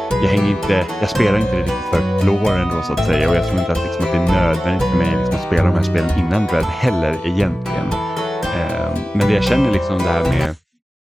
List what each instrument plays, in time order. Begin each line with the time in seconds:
Already playing: bouzouki F#3, steel-string acoustic guitar B3 E4 G#4
0.10 upright bass B1, steel-string acoustic guitar B2, bouzouki G#3 B4
0.37 bouzouki E3 G4, steel-string acoustic guitar B3 E4 G#4
0.63 upright bass E2, steel-string acoustic guitar E3, bouzouki E3 A4
0.81 bouzouki G#3 B4
0.88 bouzouki F#3 A4, steel-string acoustic guitar B3 E4 G#4
1.15 upright bass B1, steel-string acoustic guitar B2, bouzouki F#3 C5
1.41 steel-string acoustic guitar B3 D#4 F#4
1.67 bouzouki G3 B4, steel-string acoustic guitar B3 D#4 F#4
1.93 upright bass F#2, steel-string acoustic guitar F#3, bouzouki F#3 B4
2.18 steel-string acoustic guitar B3 D#4 F#4, bouzouki B3 D#5
2.45 upright bass B1, steel-string acoustic guitar B2, bouzouki B3 D#5
2.71 steel-string acoustic guitar B3 D#4 F#4
2.97 upright bass A1, steel-string acoustic guitar A3, bouzouki C4 E5
3.05 bouzouki C4 E5
3.12 bouzouki C4 E5
3.20 bouzouki C4 E5, steel-string acoustic guitar E4 A4 C5
3.27 bouzouki C4 E5
3.34 bouzouki C4 E5
3.42 bouzouki C4 E5
3.48 bouzouki C4 E5, steel-string acoustic guitar E4 A4 C5
3.58 bouzouki C4 E5
3.75 upright bass E2, steel-string acoustic guitar E3, bouzouki A3 C5
4.00 bouzouki E3 G4, steel-string acoustic guitar E4 A4 C5
4.27 upright bass A1, bouzouki E3 A4, steel-string acoustic guitar A3
4.53 bouzouki F#3 A4, steel-string acoustic guitar E4 A4 C5
4.79 upright bass B1, bouzouki F#3 B4, steel-string acoustic guitar B3
5.04 steel-string acoustic guitar F#4 B4 D#5
5.31 bouzouki D#3 G4, steel-string acoustic guitar B4 D#5 F#5
5.57 upright bass F#2, steel-string acoustic guitar D#3
5.83 steel-string acoustic guitar F#4 B4 D#5
5.98 bouzouki D#3 F#4
6.09 upright bass D#2, steel-string acoustic guitar B3
6.34 steel-string acoustic guitar F#4 B4 D#5
6.49 bouzouki G3 B4
6.60 upright bass E2, steel-string acoustic guitar E3, bouzouki E3 A4
6.87 steel-string acoustic guitar E4 B4
7.13 steel-string acoustic guitar E4 B4
7.39 upright bass B1, steel-string acoustic guitar B2
7.66 bouzouki E3 G4, steel-string acoustic guitar E4 B4
7.91 upright bass E2, steel-string acoustic guitar E3, bouzouki E3 A4
8.16 bouzouki F#3 A4, steel-string acoustic guitar E4 G#4 B4
8.43 upright bass E2, steel-string acoustic guitar E3, bouzouki G3 C5
8.69 steel-string acoustic guitar E4 G4 B4
8.95 steel-string acoustic guitar E4 G4 B4
9.21 upright bass B1, steel-string acoustic guitar B2, bouzouki G3 B4
9.46 bouzouki G3 C5, steel-string acoustic guitar E4 G4
9.73 upright bass E2, steel-string acoustic guitar E3
9.99 bouzouki G3 B4, steel-string acoustic guitar E4 G4 B4
10.24 upright bass C2, steel-string acoustic guitar C3, bouzouki E3 G4
10.32 bouzouki D#3 F#4
10.39 bouzouki E3 G4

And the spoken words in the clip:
jag hänger inte, jag spelar inte det riktigt för låren då så att säga och jag tror inte att, liksom, att det är nödvändigt för mig liksom, att spela de här spelen innan Dread heller egentligen. Eh, men det jag känner liksom det här med